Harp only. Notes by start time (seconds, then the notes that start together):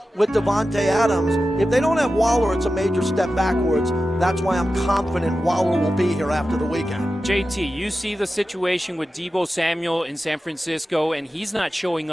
0.28 C#4
0.78 A4
1.02 C#4
1.27 A4
1.77 B3
2.02 E4
2.28 D4
2.52 F#4
3.01 B3
3.26 F#4
3.51 B3
3.75 B3
4.26 G4
4.50 B3
4.75 G4
5.25 B3
5.50 E4
5.74 D4
5.99 G4
6.49 B3
6.74 G4
6.99 B3
7.23 B3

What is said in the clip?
with Davante Adams. If they don't have Waller, it's a major step backwards. That's why I'm confident Waller will be here after the weekend. JT, you see the situation with Deebo Samuel in San Francisco, and he's not showing